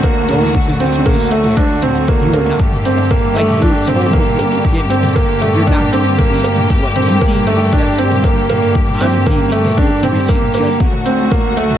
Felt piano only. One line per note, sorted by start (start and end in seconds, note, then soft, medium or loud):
0.04 0.26 A#3 medium
0.29 0.52 A#3 medium
0.80 1.03 C4 medium
1.06 1.29 A#3 medium
1.31 1.54 A3 medium
1.57 1.80 D4 medium
1.83 2.05 C4 medium
2.08 2.31 A#3 medium
2.34 2.56 A#3 medium
2.85 3.08 C4 medium
3.11 3.34 A#3 medium
3.36 3.59 A3 medium
3.62 3.85 D4 medium
3.88 4.10 C4 medium
4.13 4.36 A#3 medium
4.39 4.62 A#3 medium
4.90 5.13 C4 medium
5.16 5.38 A#3 medium
5.41 5.64 A3 medium
5.67 5.90 D4 medium
5.93 6.15 C4 medium
6.18 6.41 A#3 medium
6.44 6.67 A#3 medium
6.96 7.18 C4 medium
7.21 7.44 A#3 medium
7.47 7.70 A3 medium
7.73 7.95 D4 medium
7.98 8.21 C4 medium
8.24 8.47 A#3 medium
8.50 8.72 A#3 medium
9.01 9.23 C4 medium
9.26 9.49 A#3 medium
9.52 9.75 A3 medium
9.77 10.00 D4 loud
10.03 10.26 C4 medium
10.29 10.51 A#3 medium
10.54 10.77 A#3 medium
11.06 11.28 C4 medium
11.31 11.54 A#3 medium
11.57 11.77 A3 medium